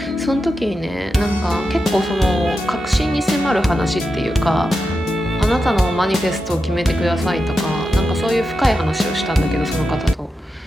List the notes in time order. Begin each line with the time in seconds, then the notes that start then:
Already playing: G#3 B3 D4 E4
0.07 G#3 B3 D4 E4
1.14 D2 F#3 A3 D4 F#4 A4 D5 F#5 D6, kick, crash
1.49 F#3 A3 D4 F#4 A4 G#5, closed hi-hat
1.68 C#2
1.86 G#4, snare, closed hi-hat, tambourine
2.21 D2 F#3 A3 D4 F#4 B4, kick, closed hi-hat
2.57 F#4, closed hi-hat
2.92 D2, kick, closed hi-hat
3.28 F#4, snare, closed hi-hat, tambourine
3.64 C#2 E3 A3 C#4 E4 A4 C#5 E5 C#6, kick, closed hi-hat
4.00 C#2 E4, closed hi-hat
4.35 C#2 E3 A3 C#4 E4 A4, kick, closed hi-hat
4.71 A4, snare, closed hi-hat, tambourine
4.90 E2
5.06 E3 A3 C#4 E4 A4, closed hi-hat
5.25 A1
5.43 C#2, kick, closed hi-hat
5.78 kick, closed hi-hat
6.14 snare, closed hi-hat, tambourine
6.50 D#2, closed hi-hat
6.85 E2 E3 G#3 B3 E4 G#4 B4 E5 B5, kick, closed hi-hat
7.21 E3 G#3 B3 E4 G#4, closed hi-hat
7.39 C#2
7.57 G#4, snare, closed hi-hat, tambourine
7.92 E2 E3 G#3 B3 E4 B4, kick, closed hi-hat
8.29 F#4, closed hi-hat
8.65 E2, kick, closed hi-hat
9.00 F#4, snare, closed hi-hat, tambourine
9.35 B1 F#3 B3 C#4 D4 F#4 F#5 C#6, kick, closed hi-hat
9.71 B1 E4, closed hi-hat
10.07 B1 F#3 B3 C#4 D4 E4 A4, kick, closed hi-hat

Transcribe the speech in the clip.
その時にねなんか結構その確信に迫る話っていうかあなたのマニフェストを決めてくださいとかなんかそういう深い話をしたんだけどその方と。